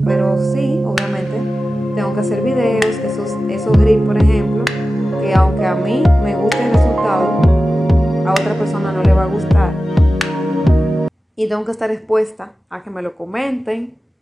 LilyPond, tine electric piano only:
\new Staff \with { instrumentName = "Tine electric piano" } { \time 4/4 \key des \major \tempo 4 = 65 << { r1 | r4. des''8 ees''8 f''8 <ees' c'' aes''>16 ees''16 c'''16 <aes' f''>16~ | <aes' f''>16 r2. r8. | } \\ { <des aes f' c''>1 | <des aes f' aes'>1 | <ees bes ges' des''>2.~ <ees bes ges' des''>8 <ees bes ges' ees''>8 | } >> }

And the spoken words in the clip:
Pero sí, obviamente, tengo que hacer videos, esos, esos reels, por ejemplo, que aunque a mí me guste el resultado, a otra persona no le va a gustar. Y tengo que estar expuesta a que me lo comenten